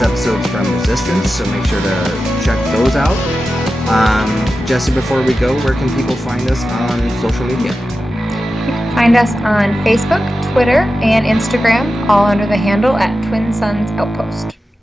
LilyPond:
<<
  \new Staff \with { instrumentName = "String machine" } { \time 4/4 \key a \major \tempo 4 = 148 << { <d'' fis'' d'''>1 | <e'' a'' cis'''>2.~ <e'' a'' cis'''>8 <fis'' gis'' e'''>8~ | <fis'' gis'' e'''>1 | r1 |
r1 | r1 | r1 | r1 |
r1 | } \\ { b'1 | b'1~ | b'1 | r1 |
r1 | r1 | r1 | r1 |
r1 | } >> }
  \new Staff \with { instrumentName = "Analog synth lead" } { \time 4/4 \key a \major b'4 d''16 cis''16 b'2 r8 | r4. cis''4 e''8 e''8 cis''8 | b'8 b'8 cis''8 b'2 r8 | r1 |
r1 | r1 | r1 | r1 |
r1 | }
  \new Staff \with { instrumentName = "Clean electric guitar" } { \time 4/4 \key a \major <b, fis b d' fis' d''>8 <b, fis b d' fis' d''>8 <b, fis b d' fis' d''>8 <b, fis b d' fis' d''>8 <b, fis b d' fis' d''>8 <b, fis b d' fis' d''>8 <b, fis b d' fis' d''>8 <b, fis b d' fis' d''>8 | <a b e' a' cis''>8 <a b e' a' cis''>8 <a b e' a' cis''>8 <a b e' a' cis''>8 <a b e' a' cis''>8 <a b e' a' cis''>8 <a b e' a' cis''>8 <e fis b e' gis' e''>8 | <e fis b e' gis' e''>8 <e fis b e' gis' e''>8 <e fis b e' gis' e''>8 <e fis b e' gis' e''>8 <e fis b e' gis' e''>8 <e fis b e' gis' e''>8 <e fis b e' gis' e''>8 <e fis b e' gis' e''>8 | a8 cis''8 e'8 a'8 b8 e'8 a'8 b8 |
b,8 d''8 d'8 fis'8 b8 d'8 fis'8 b8 | a8 cis''8 e'8 a'8 b8 e'8 a'8 g8 | g8 b'8 d'8 g'8 b8 d'8 g'8 b8 | <a b e' a' cis''>1~ |
<a b e' a' cis''>1 | }
  \new Staff \with { instrumentName = "Overdriven electric guitar" } { \time 4/4 \key a \major <b, fis b d' fis'>8 <b, fis b d' fis'>8 <b, fis b d' fis'>8 <b, fis b d' fis'>8 <b, fis b d' fis'>8 <b, fis b d' fis'>8 <b, fis b d' fis'>8 <b, fis b d' fis'>8 | <a, e a cis' e'>8 <a, e a cis' e'>8 <a, e a cis' e'>8 <a, e a cis' e'>8 <a, e a cis' e'>8 <a, e a cis' e'>8 <a, e a cis' e'>8 <e gis b e'>8 | <e gis b e'>8 <e gis b e'>8 <e gis b e'>8 <e gis b e'>8 <e gis b e'>8 <e gis b e'>8 <e gis b e'>8 <e gis b e'>8 | <a, e a cis' e'>1 |
<b, fis b d' fis'>1 | <a, e a cis' e'>2.~ <a, e a cis' e'>8 <g, d g b d'>8~ | <g, d g b d'>1 | <a, e a cis' e'>1~ |
<a, e a cis' e'>1 | }
  \new Staff \with { instrumentName = "Picked electric bass" } { \clef bass \time 4/4 \key a \major b,,8 b,,8 b,,4 b,,8 fis,8 b,,8 b,,8 | a,,8 a,,8 a,,4 a,,8 e,8 d,8 e,,8 | e,,8 e,,8 e,,4 e,,8 b,,8 e,,8 b,,8 | a,,8 a,,8 a,,4 a,,8 a,,8 a,,8 a,,8 |
b,,8 b,,8 b,,4 b,,8 b,,8 b,,8 gis,,8 | a,,8 a,,8 a,,4 a,,8 a,,8 fis,,8 g,,8 | g,,8 g,,8 g,,4 g,,8 g,,8 g,,8 g,,8 | a,,1~ |
a,,1 | }
  \new DrumStaff \with { instrumentName = "Drums" } \drummode { \time 4/4 <hh bd>8 hh8 <hh sn>8 hh8 <hh bd>16 sn16 hh16 hh16 <hh bd sn>8 hh8 | <cymc bd>8 hh8 <hh sn>16 hh16 hh8 <hh bd>8 hh16 hh16 <hh bd sn>8 <cymc bd>8 | r8 hh8 <hh sn>8 hh8 <hh bd>16 sn16 hh16 hh16 <hh bd sn>8 hh8 | <cymc bd>8 hh8 <hh sn>16 bd16 hh16 <hh sn>16 <hh bd>8 hh16 hh16 <hh sn>8 hh16 hh16 |
<hh bd>8 hh8 <hh sn>16 bd16 hh8 <hh bd>8 hh16 hh16 <hh sn>8 hh8 | r4 r4 r4 r4 | r4 r4 r4 r4 | r4 r4 r4 r4 |
r4 r4 r4 r4 | }
>>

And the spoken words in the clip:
episodes from Resistance. So make sure to check those out. Um, Jesse, before we go, where can people find us on social media? You can find us on Facebook, Twitter, and Instagram, all under the handle at Twin Suns Outpost.